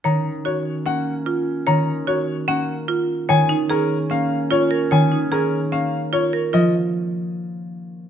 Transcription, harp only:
\new Staff \with { instrumentName = "Harp" } { \time 4/4 \key ees \minor \tempo 4 = 148 << { ees2 bes2 | ees2 bes2 | ees4 des'4 bes2 | ees4 des'4 bes2~ |
bes1 | } \\ { r1 | r1 | r1 | r1 |
f8 r2. r8 | } >> }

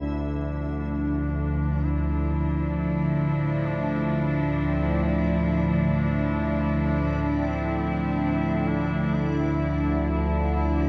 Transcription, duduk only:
\new Staff \with { instrumentName = "Duduk" } { \time 4/4 \key d \minor \tempo 4 = 66 d'2 e'4 e'4 | d'8 r8 c'4 r8 d'4 d'8 | c'4. d'8 e'4 r8 e'8 | }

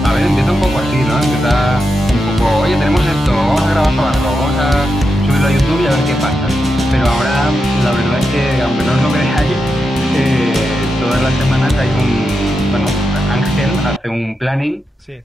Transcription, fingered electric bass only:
\new Staff \with { instrumentName = "Fingered electric bass" } { \clef bass \time 4/4 \key c \lydian \tempo 4 = 103 g,,4 d,4. g,,4 a,,8 | g,,4 d,8 g,,4 c,8 c,4 | g,,8 g,,4 a,,8 d,4 c,4 | c,4 c,8 e,8 c,4 e,4 |
a,,4 e,4 a,,4 fis,,4 | g,,4 g,,8 c,8 g,,4 b,,4 | }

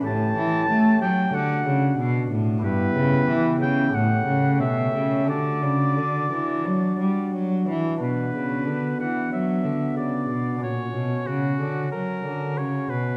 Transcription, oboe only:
\new Staff \with { instrumentName = "Oboe" } { \time 4/4 \key d \major \tempo 4 = 92 a''4. g''8 fis''4 r4 | b'4. g''8 fis''4 e''4 | d''2. r4 | \key b \minor b'4. fis''8 e''4 d''4 |
cis''4 fis'4 ais'4 cis''8 b'8 | }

